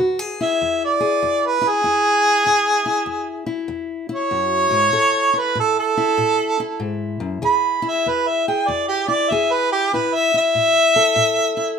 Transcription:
Already playing: steel-string acoustic guitar E2 F#4
0.19 steel-string acoustic guitar G#4
0.41 steel-string acoustic guitar E4, harmonica E5
0.61 steel-string acoustic guitar E2
0.85 harmonica D5
1.00 steel-string acoustic guitar G#4
1.23 steel-string acoustic guitar E2
1.46 harmonica B4
1.61 steel-string acoustic guitar E4
1.69 harmonica G#4
1.84 steel-string acoustic guitar E2 E4
2.46 steel-string acoustic guitar E2 E4
2.86 steel-string acoustic guitar E4
3.06 steel-string acoustic guitar E2
3.46 steel-string acoustic guitar E4
3.68 steel-string acoustic guitar E2
4.09 steel-string acoustic guitar E4
4.14 harmonica C#5
4.31 steel-string acoustic guitar F#2
4.71 steel-string acoustic guitar G#2
4.93 steel-string acoustic guitar A2 A4
5.33 steel-string acoustic guitar E4
5.39 harmonica B4
5.55 steel-string acoustic guitar A2
5.60 harmonica A4
5.79 harmonica A4
5.97 steel-string acoustic guitar E4
6.18 steel-string acoustic guitar A2
6.60 steel-string acoustic guitar E4
6.80 steel-string acoustic guitar G#2
7.20 steel-string acoustic guitar F#2
7.42 steel-string acoustic guitar E2 G#4, harmonica B5
7.82 steel-string acoustic guitar E4
7.89 harmonica E5
8.06 steel-string acoustic guitar E2, harmonica B4
8.28 harmonica E5
8.48 steel-string acoustic guitar G#4, harmonica G5
8.68 steel-string acoustic guitar E2, harmonica D5
8.88 harmonica G4
9.08 steel-string acoustic guitar E4, harmonica D5
9.30 steel-string acoustic guitar E2 G#4, harmonica E5
9.52 harmonica B4
9.72 harmonica G4
9.93 steel-string acoustic guitar A2 E4, harmonica B4
10.15 harmonica E5
10.34 steel-string acoustic guitar E4, harmonica E5
10.55 steel-string acoustic guitar A2
10.96 steel-string acoustic guitar A4
11.16 steel-string acoustic guitar A2
11.57 steel-string acoustic guitar E4

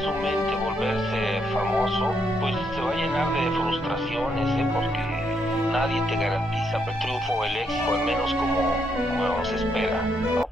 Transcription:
Already playing: double bass section D2, french horn section G3, cello section G3, violin section G4 D5, viola section G4, oboe G4, clarinet G4, flute D5
0.76 double bass section A1, cello section A3, french horn section A3, violin section A4, oboe A4, viola section A4, clarinet A4, flute C#5
1.21 french horn section G3, cello section G3, oboe G4, violin section G4, viola section G4, clarinet G4
1.65 violin section E5, flute E5
2.09 cello section F#3, french horn section F#3, viola section F#4, violin section F#4, oboe F#4, clarinet F#4, flute D5
2.52 double bass section E1, cello section E3, french horn section E3, violin section E4 C#5, oboe E4, viola section E4, clarinet E4, flute C#5
3.39 flute B4, violin section B4
3.82 french horn section D3, cello section D3, oboe D4, violin section D4 B4, clarinet D4, viola section D4, flute D5
4.26 double bass section A1, cello section C#3, french horn section C#3, oboe C#4, violin section C#4 C#5, viola section C#4, clarinet C#4, flute F#5
4.69 cello section E3, french horn section E3, viola section E4, violin section E4, clarinet E4, oboe E4
4.90 cello section D3, french horn section D3, viola section D4, oboe D4, clarinet D4, violin section D4
5.11 cello section E3, french horn section E3, viola section E4, clarinet E4, oboe E4, violin section E4 C#5, flute E5
5.53 flute G5
5.98 violin section E5
6.41 violin section E5
6.82 violin section A5
7.24 violin section G5
7.67 double bass section B1, cello section D4, french horn section D4, oboe D5, viola section D5, violin section D5 F#5, clarinet D5, flute F#5
8.10 cello section C#4, french horn section C#4, violin section C#5, oboe C#5, viola section C#5, clarinet C#5
8.52 flute E5
8.95 cello section B3, french horn section B3, clarinet B4, violin section B4, oboe B4, viola section B4, flute D5
9.38 double bass section E2, french horn section A3, cello section A3, violin section A4 E5, oboe A4, clarinet A4, viola section A4, flute C#5
9.81 flute B4
10.23 cello section B3, french horn section B3, violin section B4 D5, oboe B4, clarinet B4, viola section B4, flute D5

